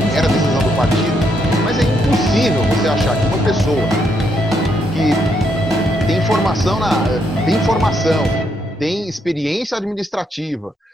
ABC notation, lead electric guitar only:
X:1
M:4/4
L:1/8
Q:1/4=200
K:E
V:1 name="Lead electric guitar"
[Ee] [Ee]4- [Ee] [Dd]2 | [Ee]2 [Bb] [Aa]3 [Ff] [Ee]- | [Ee]6 z2 | z e =g3 e B ^G |
z f e f e e3- | e3 z4 z | z f e f e e3 | z8 |]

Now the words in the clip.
Um era a decisão do partido. Mas é uhum. impossível você achar que uma pessoa que tem formação na tem formação, tem experiência administrativa,